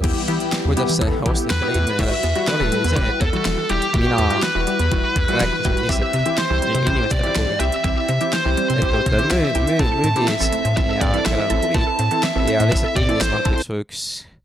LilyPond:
<<
  \new Staff \with { instrumentName = "Lead electric guitar" } { \time 4/4 \key e \minor \tempo 4 = 123 r2. b'4 | e''4 b'4 b'8 a'4 g'8 | g'4 b'2 b'4 | e''4 c''4 c''8 d''4 e''8 |
e''4 c''2 e''4 | a''4 e''4 e''8 d''8 e''4 | a''4 e''4 e''8 d''8 c''4 | }
  \new Staff \with { instrumentName = "Analog polysynth" } { \time 4/4 \key e \minor <b e' g'>16 r16 <b e' g'>8. r16 <b e' g'>16 r16 <b e' a'>16 r16 <b e' g'>8 r16 <b e' g'>8 r16 | <g e' fis'>8 r16 <g e' fis'>16 r16 <g e' a'>8 r16 <g e' g'>8 r16 <g e' fis'>8 r16 <g e' g'>16 r16 | <g e' fis'>8 r16 <g e' fis'>16 r16 <g e' fis'>8 r16 <g e' fis'>8 r16 <g e' fis'>8 r16 <g e' fis'>16 r16 | <c' e' g'>8 r16 <c' e' g'>16 r16 <c' e' g'>8 r16 <c' e' g'>8 r16 <c' e' g'>8 r16 <c' e' g'>16 r16 |
<c' e' g'>8 r16 <c' e' g'>16 r16 <c' e' g'>8 r16 <c' e' g'>8 r16 <c' e' g'>8 r16 <c' e' g'>16 r16 | <c' e' a'>8 r16 <c' e' g'>16 r16 <c' e' a'>8 r16 <c' e' a'>8 r16 <c' e' a'>8 r16 <c' e' a'>16 r16 | <c' e' b'>8 r16 <c' e' a'>16 r16 <c' e' a'>8 r16 <c' e' a'>8 r16 <c' e' a'>8 r16 <c' e' a'>16 r16 | }
  \new Staff \with { instrumentName = "Analog synth pad" } { \time 4/4 \key e \minor <e g b g'>1 | r1 | r1 | r1 |
r1 | r1 | r1 | }
  \new Staff \with { instrumentName = "Synth arpeggio sound" } { \clef bass \time 4/4 \key e \minor r1 | e16 fis'16 b16 e16 e16 e16 g16 b16 e16 fis'16 b16 e16 e16 e16 g''16 r16 | e16 fis'16 b16 e16 e16 e16 g16 b16 e16 fis'16 b16 e16 e16 e16 g''16 r16 | e16 g'16 c'16 e16 e16 e16 g16 c'16 e16 g'16 c'16 e16 e16 e16 g''16 r16 |
e16 g'16 c'16 e16 e16 e16 g16 c'16 e16 g'16 c'16 e16 e16 e16 g''16 r16 | e16 a'16 c'16 e16 e16 e16 a16 c'16 e16 a'16 c'16 e16 e16 e16 a''16 r16 | e16 a'16 c'16 e16 e16 e16 a16 c'16 e16 a'16 c'16 e16 e16 e16 a''16 r16 | }
  \new Staff \with { instrumentName = "Analog synth bass" } { \clef bass \time 4/4 \key e \minor e,16 r16 e16 r8 e,16 r16 e16 e,16 r16 e16 r16 e,16 r16 e,16 r16 | e,,16 r16 e,16 r8 e,,16 r16 e,16 e,,16 r16 e,16 r16 e,,16 r16 e,,16 r16 | e,,16 r16 e,16 r8 e,,16 r16 e,16 e,,16 r16 e,16 r16 e,,16 r16 e,,16 r16 | c,16 r16 c16 r8 c,16 r16 c16 c,16 r16 c16 r16 c,16 r16 c,16 r16 |
c,16 r16 c16 r8 c,16 r16 c16 c,16 r16 c16 r16 c,16 r16 c,16 r16 | a,,16 r16 a,16 r8 a,,16 r16 a,16 a,,16 r16 a,16 r16 a,,16 r16 a,,16 r16 | a,,16 r16 a,16 r8 a,,16 r16 a,16 a,,16 r16 a,16 r16 a,,16 r16 a,,16 r16 | }
  \new DrumStaff \with { instrumentName = "Drums" } \drummode { \time 4/4 <cymc hh bd>8 hh16 hh16 <hh sn>8 hh16 hh16 <hh bd>8 <hh bd>16 hh16 <hh sn>8 hh16 hh16 | <cymc hh bd>8 hh16 hh16 <hh sn>8 hh16 hh16 <hh bd>8 <hh bd>16 hh16 <hh sn>8 hh16 hh16 | <hh bd>8 hh16 hh16 <hh sn>8 hh16 hh16 <hh bd>8 <hh bd>16 hh16 <hh sn>8 <hh bd>16 hh16 | <hh bd>8 hh16 hh16 <hh sn>8 hh16 hh16 <hh bd>8 <hh bd>16 hh16 <hh sn>8 hh16 hh16 |
<hh bd>8 hh16 hh16 <hh sn>8 hh16 hh16 <hh bd>8 <hh bd>16 hh16 <hh sn>8 hh16 hh16 | <hh bd>8 hh16 hh16 <hh sn>8 hh16 hh16 <hh bd>8 <hh bd>16 hh16 <hh sn>8 hh16 hh16 | <hh bd>8 hh16 hh16 <hh sn>8 hh16 hh16 <hh bd>8 <hh bd>16 hh16 <hh sn>8 <hh bd>16 hh16 | }
>>